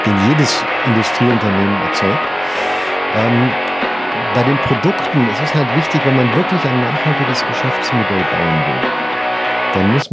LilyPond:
<<
  \new Staff \with { instrumentName = "Overdriven electric guitar" } { \clef bass \time 4/4 \key ges \major \tempo 4 = 96 <ees, bes, ees ges bes ees'>2~ <ees, bes, ees ges bes ees'>8 <ees, bes, ees ges bes ees'>8 <ees, bes, ees ges bes ees'>8 <ges, des ges bes des' ges'>8~ | <ges, des ges bes des' ges'>2 <ges, des ges bes des' ges'>8 <ges, des ges bes des' ges'>4 <ges, des ges bes des' ges'>8~ | <ges, des ges bes des' ges'>2 <ges, des ges bes des' ges'>8 <ges, des ges bes des' ges'>4 <b, fis b dis' fis'>8~ | <b, fis b dis' fis'>2 <b, fis b dis' fis'>8 <b, fis b dis' fis'>4 <b, fis b dis' fis'>8 | }
  \new Staff \with { instrumentName = "Distorted electric guitar" } { \clef bass \time 4/4 \key ges \major <ees, bes, ees>4. <ees, bes, ees>4. <ees, bes, ees>8 <ges, des ges>8~ | <ges, des ges>4 <ges, des ges>4. <ges, des ges>4 <ges, des ges>8~ | <ges, des ges>4 <ges, des ges>4. <ges, des ges>4 <b, fis b>8~ | <b, fis b>4 <b, fis b>4. <b, fis b>4 <b, fis b>8 | }
  \new Staff \with { instrumentName = "Picked electric bass" } { \clef bass \time 4/4 \key ges \major ees,,8 ees,,8 ees,,8 ees,,8 bes,,8 ees,,8 ees,,8 ges,,8 | ges,,8 ges,,8 ges,,8 ges,,8 ces,8 ges,,8 ges,,8 ees,,8 | ges,,8 ges,,8 ges,,8 ges,,8 des,8 ges,,8 des,8 b,,8 | b,,8 b,,8 b,,8 b,,8 dis,8 b,,8 b,,8 aes,,8 | }
  \new DrumStaff \with { instrumentName = "Drums" } \drummode { \time 4/4 <cymc bd>8 cymc8 cymc8 cymc8 <cymc sn>8 <cymc bd>8 cymc8 <cymc bd>8 | cymc8 cymc8 cymc8 cymc8 <cymc sn>8 <cymc bd>8 cymc8 <cymc bd>8 | <cymc bd>8 cymc16 bd16 cymc8 cymc8 <cymc sn>8 <cymc bd>8 cymc8 sn16 tomfh16 | cymc8 cymc8 cymc8 cymc8 <cymc sn>8 <cymc bd>8 cymc8 <cymc bd>8 | }
>>